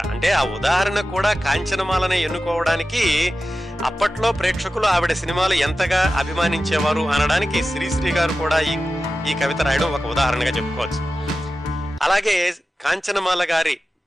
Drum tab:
CC |----------------|----------------|x---------------|----------------|
RD |----------------|----------------|x-x-x-xxx-x-x-x-|x-x-x-xxx-x-x-x-|
HH |x-x-x-x-x-x-x-x-|x-x-xxx-x-x-x-xx|----------------|----------------|
SD |----r-------r---|----r---o-------|----o-------o---|----o-------o---|
T1 |----------------|----------oo----|----------------|----------------|
T2 |----------------|------------o---|----------------|----------------|
FT |----------------|--------------oo|----------------|----------------|
BD |o------oo-o-----|o------oo-------|o-----o-o-o-----|------o---------|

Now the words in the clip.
అంటే ఆ ఉదాహరణ కూడా కాంచనమాలనే ఎన్నుకోవడానికి అప్పట్లో ప్రేక్షకులు ఆవిడ సినిమాలు ఎంతగా అభిమానించేవారు అనడానికి శ్రీశ్రీ గారు కూడా ఈ ఈ కవిత రాయడం ఒక ఉదాహరణగా చెప్పుకోవచ్చు. అలాగే కాంచనమాల గారి